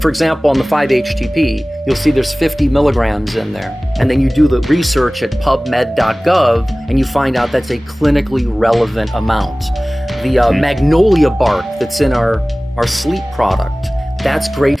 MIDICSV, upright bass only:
0, 0, Header, 1, 2, 480
1, 0, Start_track
1, 0, Key_signature, 2, "minor"
1, 0, Tempo, 681818
1, 1828, Time_signature, 4, 2, 24, 8
1, 10388, End_track
2, 0, Start_track
2, 0, Title_t, "Upright bass"
2, 0, Program_c, 0, 32
2, 0, Note_on_c, 0, 38, 94
2, 362, Note_off_c, 0, 38, 0
2, 387, Note_on_c, 0, 37, 98
2, 843, Note_off_c, 0, 37, 0
2, 866, Note_on_c, 0, 40, 107
2, 1323, Note_off_c, 0, 40, 0
2, 1345, Note_on_c, 0, 31, 97
2, 1802, Note_off_c, 0, 31, 0
2, 1821, Note_on_c, 0, 30, 98
2, 2280, Note_off_c, 0, 30, 0
2, 2305, Note_on_c, 0, 33, 98
2, 2762, Note_off_c, 0, 33, 0
2, 2787, Note_on_c, 0, 35, 105
2, 3243, Note_off_c, 0, 35, 0
2, 3265, Note_on_c, 0, 41, 75
2, 3722, Note_off_c, 0, 41, 0
2, 3744, Note_on_c, 0, 40, 96
2, 4202, Note_off_c, 0, 40, 0
2, 4228, Note_on_c, 0, 42, 103
2, 4684, Note_off_c, 0, 42, 0
2, 4705, Note_on_c, 0, 38, 104
2, 5162, Note_off_c, 0, 38, 0
2, 5186, Note_on_c, 0, 38, 80
2, 5643, Note_off_c, 0, 38, 0
2, 5666, Note_on_c, 0, 37, 99
2, 6123, Note_off_c, 0, 37, 0
2, 6144, Note_on_c, 0, 35, 96
2, 6602, Note_off_c, 0, 35, 0
2, 6625, Note_on_c, 0, 36, 123
2, 7082, Note_off_c, 0, 36, 0
2, 7108, Note_on_c, 0, 36, 86
2, 7564, Note_off_c, 0, 36, 0
2, 7588, Note_on_c, 0, 35, 107
2, 8044, Note_off_c, 0, 35, 0
2, 8063, Note_on_c, 0, 38, 99
2, 8521, Note_off_c, 0, 38, 0
2, 8550, Note_on_c, 0, 35, 105
2, 9005, Note_off_c, 0, 35, 0
2, 9027, Note_on_c, 0, 36, 92
2, 9483, Note_off_c, 0, 36, 0
2, 9509, Note_on_c, 0, 35, 100
2, 9988, Note_off_c, 0, 35, 0
2, 9988, Note_on_c, 0, 37, 107
2, 10388, Note_off_c, 0, 37, 0
2, 10388, End_track
0, 0, End_of_file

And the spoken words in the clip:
for example, on the 5-HTP, you'll see there's 50 milligrams in there. And then you do the research at pubmed.gov and you find out that's a clinically relevant amount. The uh, magnolia bark that's in our, our sleep product, that's great